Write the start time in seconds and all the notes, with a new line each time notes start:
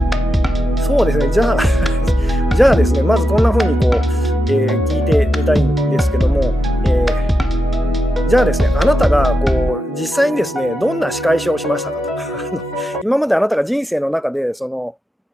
Already playing: E1 E3 B3 E4 G#4 G#5
0.12 D#5, finger snap, closed hi-hat
0.34 E1, kick, closed hi-hat
0.44 cross-stick
0.55 closed hi-hat
0.77 E5, closed hi-hat
0.99 closed hi-hat
1.21 B4, closed hi-hat
1.42 D#5, closed hi-hat
1.64 E1 C#5, kick, open hi-hat
1.86 E4, finger snap, closed hi-hat
2.07 E1 B4, kick, closed hi-hat
2.29 G#5, closed hi-hat
2.51 E1, kick, cross-stick, closed hi-hat
2.73 D2 D3 A3 F#4, kick, closed hi-hat
2.95 closed hi-hat
3.16 B5, closed hi-hat
3.38 D2 F#4, kick, closed hi-hat
3.60 F#5, finger snap, closed hi-hat
3.82 D2, kick, closed hi-hat
3.92 cross-stick
4.03 closed hi-hat
4.25 F#5, closed hi-hat
4.47 A2, closed hi-hat
4.68 C#5, closed hi-hat
4.79 D2
4.90 D5, closed hi-hat
5.12 D2 E5, kick, closed hi-hat
5.33 F#4, finger snap, closed hi-hat
5.56 D3, kick, closed hi-hat
5.77 D5 B5, closed hi-hat
5.99 D2 C#5, kick, cross-stick, closed hi-hat
6.20 E1 E3 B3 E4 G#4, kick, closed hi-hat
6.42 closed hi-hat
6.64 G#5, closed hi-hat
6.86 E1 E4, kick, closed hi-hat
7.07 D#5, finger snap, closed hi-hat
7.29 E1, kick, closed hi-hat
7.40 cross-stick
7.51 closed hi-hat
7.73 E5, closed hi-hat
7.95 closed hi-hat
8.16 B4, closed hi-hat
8.38 D#5, closed hi-hat
8.60 E1 C#5, kick, open hi-hat
8.81 E4, finger snap, closed hi-hat
9.03 E1 B4, kick, closed hi-hat
9.25 G#5, closed hi-hat
9.47 E1, kick, cross-stick, closed hi-hat
9.68 D2 D3 F#4 B4
10.12 B5
10.34 F#4
10.55 F#5
11.20 F#5
11.64 C#5
11.86 D5
12.08 E5
12.29 F#4
12.73 D5 B5
12.95 C#5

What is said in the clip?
そうですね、じゃあ、じゃあですね、まずこんな風にこう、えー、聞いてみたいんですけども、えーじゃあですね、あなたがこう実際にですね、どんな仕返しをしましたかと。今まであなたが人生の中で、その、